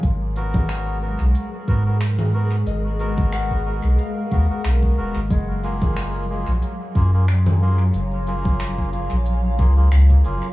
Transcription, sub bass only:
X:1
M:4/4
L:1/16
Q:"Swing 16ths" 1/4=91
K:G#dor
V:1 name="Sub bass" clef=bass
G,,,6- G,,, B,,, z2 G,,6 | G,,,6- G,,, B,,, z2 D,, z B,,,2 D,,, G,,, | F,,,6- F,,, A,,, z2 F,,6 | F,,,6- F,,, A,,,3 C,,2 C,,2 F,,, z |]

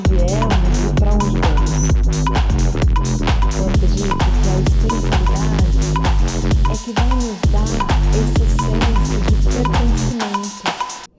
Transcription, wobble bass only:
X:1
M:4/4
L:1/16
Q:"Swing 16ths" 1/4=130
K:Fm
V:1 name="Wobble bass" clef=bass
F,,,4 G,,,4 F,,,2 F,,,3 A,,,3- | A,,, A,,,4 F,,,2 E,,,2 F,,,2 E,,,2 A,,,2 E,,, | F,,,4 G,,,4 F,,,2 F,,,3 A,,,3- | A,,, A,,,4 F,,,2 F,,,3 z6 |
F,,,4 G,,,4 F,,,2 F,,,3 A,,,3- | A,,, A,,,4 F,,,2 z8 z |]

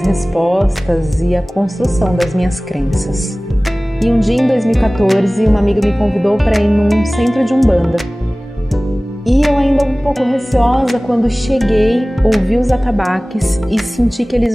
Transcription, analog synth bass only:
X:1
M:4/4
L:1/16
Q:"Swing 16ths" 1/4=83
K:G
V:1 name="Analog synth bass" clef=bass
=F,,,2 z F,,,4- F,,, z2 A,,,2 A,,, A,,, z F,,, | G,,,2 z F,,,4- F,,, z2 B,,,2 z2 _B,,,2 | _B,,,2 z D,,4- D,, z2 D,,2 B,,, B,,, z =F,,, | G,,,2 z F,,,4- F,,, z2 A,,,2 z2 F,,,2 |
=F,,,2 z F,,,4- F,,, z2 A,,,2 A,,, A,,, z F,,, |]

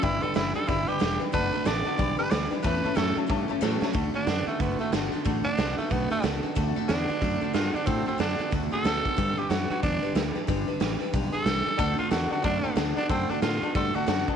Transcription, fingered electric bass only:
X:1
M:4/4
L:1/8
Q:"Swing" 1/4=184
K:D
V:1 name="Fingered electric bass" clef=bass
G,,, z F,,, z G,,, z E,,, z | F,,, z A,,, z B,,, z D,, z | E,, z F,, z G,, z A,, z | D,, z F,, z F,,, z G,,, z |
A,,, z =C,, z B,,, z ^C,, z | D,, z E,, z F,, z G,, z | A,, z F,, z D,, z D,, z | G,, z F,, z E,, z D,, z |
G,,, z A,,, z B,,, z =C,, z | D,, z E,, z F,, z D,, z | F,, z A,, z G,, z F,, z |]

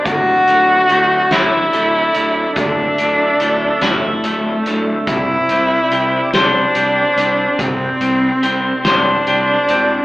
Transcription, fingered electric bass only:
X:1
M:6/8
L:1/8
Q:3/8=48
K:Clyd
V:1 name="Fingered electric bass" clef=bass
D,,, D,,, D,,, D,,, D,,, D,,, | D,,, D,,, D,,, D,,, D,,, D,,, | C,, C,, C,, C,, C,, C,, | C,, C,, C,, C,, C,, E,,, |]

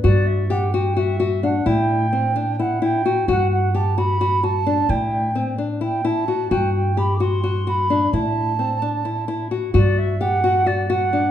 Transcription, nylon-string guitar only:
X:1
M:7/8
L:1/8
Q:1/4=130
K:G
V:1 name="Nylon-string guitar"
F2 G F F F D | E2 C D E E F | F2 G F F F D | E2 C D E E F |
F2 G F F F D | E2 C D E E F | F2 G F F F D |]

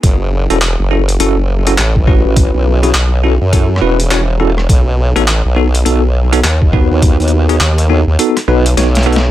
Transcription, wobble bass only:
X:1
M:4/4
L:1/16
Q:"Swing 16ths" 1/4=103
K:F#dor
V:1 name="Wobble bass" clef=bass
F,,,3 E,,,2 F,,,3 F,,,4 A,,,3 A,,,- | A,,, B,,,3 B,,,3 F,,3 E,,,6 | B,,,3 A,,,2 B,,,3 B,,,4 D,,3 D,,- | D,, D,,3 D,,3 D,, z2 B,,,2 B,,,4 |]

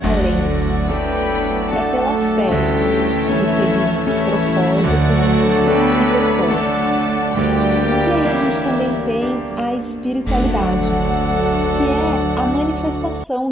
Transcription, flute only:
X:1
M:3/4
L:1/8
Q:1/4=70
K:D
V:1 name="Flute"
d2 g2 f2 | e2 c2 c2 | d2 g z f2 | d2 c2 z2 |
f6 |]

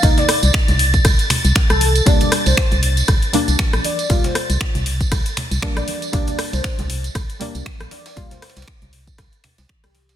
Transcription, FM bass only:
X:1
M:4/4
L:1/16
Q:"Swing 16ths" 1/4=118
K:Gm
V:1 name="FM bass" clef=bass
C,, z2 C,, z C,,2 z C,, z2 C,, z C,,2 z | C,, z2 C,, z C,,2 z C,, z2 C,, z B,,, z2 | C,, z2 C,, z C,,2 z C,, z2 C,, z B,,, z2 | C,, z2 C,, z C,,2 z C,, z2 C,, z B,,, z2 |
C,, z2 C,, z C,,2 z C,, z2 C,, z C,,2 z |]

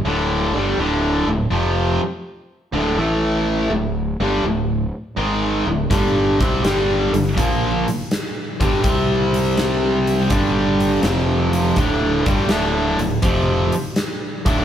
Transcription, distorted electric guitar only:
X:1
M:4/4
L:1/8
Q:"Swing" 1/4=82
K:G
V:1 name="Distorted electric guitar" clef=bass
[D,,A,,D,] [G,,D,G,] [D,,A,,D,] [D,,A,,] [=F,,C,=F,] z2 [D,,A,,D,] | [A,,E,A,]2 [D,,A,,] [G,,D,G,] [D,,A,,] z [^G,,_E,^G,] [D,,A,,] | [G,,D,G,] [C,G,C] [G,,D,G,] [G,,D,] [_B,,=F,_B,] z2 [G,,D,G,] | [C,G,C]4 [G,,D,G,]2 [=F,,C,=F,]2 |
[D,,A,,D,] [G,,D,G,] [D,,A,,D,] [D,,A,,] [=F,,C,=F,] z2 [D,,A,,D,] |]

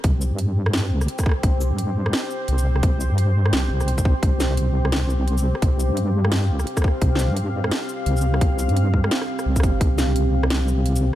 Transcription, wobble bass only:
X:1
M:4/4
L:1/16
Q:"Swing 16ths" 1/4=172
K:Dblyd
V:1 name="Wobble bass" clef=bass
C,,3 G,,6- G,, D,,2 z4 | C,,3 G,,4- G,, z4 C,,4 | C,,3 G,,4- G,, C,,2 C,,4- C,, z | C,,12- C,,3 z |
C,,3 G,,6- G,, D,,2 z4 | C,,3 G,,4- G,, z4 C,,4 | C,,3 G,,4- G,, z4 C,,2 G,,,2 | C,,12- C,,3 z |]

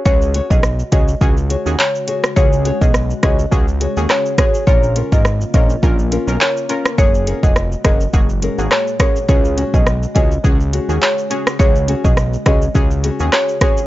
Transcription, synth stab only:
X:1
M:4/4
L:1/16
Q:"Swing 16ths" 1/4=104
K:Dbmix
V:1 name="Synth stab"
[DGA]3 [DGA] z2 [DGA] z [DGA] z2 [DGA] z4 | [DGA]3 [DGA] z2 [DGA] z [DGA] z2 [DGA]3 [DGA]2 | [DFB]3 [DFB] z2 [DFB] z [DFB] z2 [DFB]3 [DFB]2 | [B,GA]3 [B,GA] z2 [B,GA] z [B,GA] z2 [B,GA]3 [B,GA]2 |
[DGA]3 [DGA] z2 [DGA] z [DGA] z2 [DGA]3 [DGA]2 | [DGA]3 [DGA] z2 [DGA] z [DGA] z2 [DGA]3 [DGA]2 |]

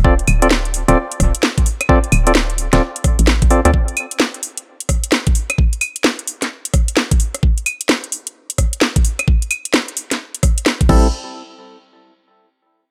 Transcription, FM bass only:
X:1
M:4/4
L:1/16
Q:"Swing 16ths" 1/4=130
K:Ddor
V:1 name="FM bass" clef=bass
D,,,2 D,,,4- D,,, D,,, z2 D,,, z4 z | z2 D,,,4- D,,, D,,, z3 A,,,4 D,, | z16 | z16 |
z16 | z12 z2 A,,,2 | z16 |]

